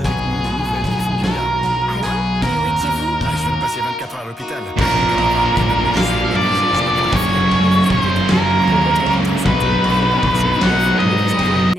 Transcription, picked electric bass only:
0.05 B1
0.45 B1
0.84 B1
1.23 B1
1.63 B1
2.03 B1
2.43 D#2
2.81 D#2
3.21 D#2
4.78 A#1
5.17 A#1
5.57 A#1
5.95 A#1
6.34 G2
6.73 F1
7.12 F#1
7.53 F#1
7.90 F#1
8.30 F#1
8.68 D#2
9.07 C#2
9.46 B1
9.85 B1
10.24 B1
10.63 B1
11.02 G#2
11.39 F#1

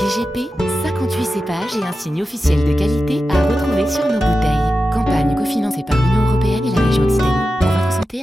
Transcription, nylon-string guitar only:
Already playing: A4 B4 D5
0.60 F#3
2.46 D3
3.32 C#4 D4 F#4
4.21 A3
5.06 C#4 D4 F#4
5.91 B2
6.77 A3 B3 D4
7.61 F#3

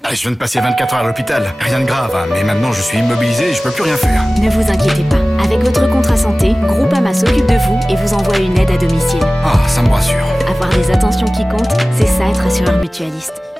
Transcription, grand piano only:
0.57 F#5
1.01 E5
1.34 D5
1.66 C#5
2.09 B4
2.31 D5
2.96 E5
3.17 D5
3.38 C#5
3.82 B4
4.03 F#5
4.47 E5
4.79 D5
5.11 C#5
5.54 B4
5.76 D5
6.41 E5
6.62 D5
6.84 C#5
7.27 B4
7.49 F#5
7.92 E5
8.24 D5
8.56 C#5
9.00 B4
9.21 D5
9.86 E5
10.08 D5
10.29 C#5
10.72 B4
10.94 F#5
11.37 E5
11.70 D5
12.01 C#5
12.45 B4
12.66 D5

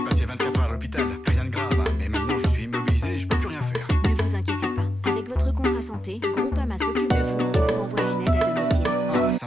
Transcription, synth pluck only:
0.11 G2
0.40 B3 D4 G4
0.69 D2
0.98 B3 D4 G4
1.27 G2
1.56 D4 G4
1.71 B3 D4 G4
1.86 D2
2.14 D4 G4
2.29 B3 D4 G4
2.44 B2
2.73 B3 D4 F#4
3.02 F#2
3.31 B3 D4 F#4
3.61 B2
3.89 D4 F#4
4.04 B3 D4 F#4
4.19 F#2
4.48 D4 F#4
4.62 B3 D4 F#4
4.78 G2
5.06 B3 D4 G4
5.36 D2
5.64 B3 D4 G4
5.94 G2
6.22 D4 G4
6.37 B3 D4 G4
6.52 D2
6.80 D4 G4
6.95 B3 D4 G4
7.39 B3 D4 F#4
7.97 B3 D4 F#4
8.55 B3 D4 F#4
9.14 B3 D4 F#4

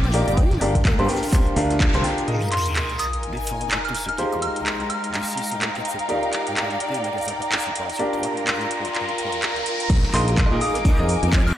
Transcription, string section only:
Already playing: F4 G5 D6
0.70 A#4
2.28 D#4
2.99 G#5
4.30 G#3 G5
4.58 F5
6.14 D5
7.99 F4
8.27 A#4
9.90 D#4
10.59 G#5

